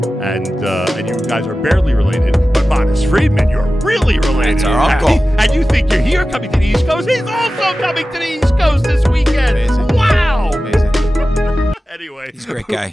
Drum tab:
HH |x-------x---o---x---xxxxx-------|x-------x---x---x---x---x-------|x-------x---x---x---x---x-------|x-------x---x---x---x---x-------|
SD |----------------o---------------|----------------o---------------|----------------o---------------|----------------o---------------|
BD |--------------------------------|o-----------o---------------o---|o-----------o-------------------|o-----------o---------------o---|

HH |--------------------------------|x-------x---x---x---x---x-------|x-------x---x---x---x---x-------|
SD |o-------------------------------|----------------o---------------|----------------o---------------|
BD |o-------------------------------|o-----------o---------------o---|o-----------o-------------------|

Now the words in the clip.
and uh, and you guys are barely related. But Modest Friedman, you're really related. That's our uncle. and you think you're here coming to the East Coast? He's also coming to the East Coast this weekend. Amazing. Wow. Amazing. Anyway, He's a great guy.